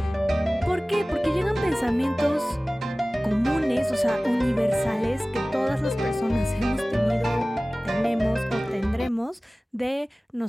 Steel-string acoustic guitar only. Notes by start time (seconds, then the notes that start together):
0.00 G2
0.29 D#3 G3 C4 G4
0.46 C4 G4
0.62 F2
0.92 F3 A3 C4 F4
1.09 C4 F4
1.25 C3
1.55 F3 A3 C4 F4
1.72 C4 F4
1.88 F2
2.18 F3 A3 C4 F4
2.50 A2
2.82 A#2
3.14 C3
3.45 D#3 G3 C4 G4
3.62 C4 G4
3.77 G2
4.08 D#3 G3 C4 G4
4.40 C3
4.71 D#3 G3 C4 G4
5.04 G2
5.35 D#3 G3 C4 G4
5.52 C4 G4
5.66 C3
5.98 D#3 G3 C4 G4
6.14 C4 G4
6.30 G2
6.61 D#3 G3 C4 G4
6.78 C4 G4
6.93 A#2
7.25 D3 A#3 D4 F4
7.57 F2
7.87 D3 A#3 D4 F4
8.04 D4 F4
8.20 C3
8.51 D#3 G3 C4 G4
8.68 C4 G4
8.83 G2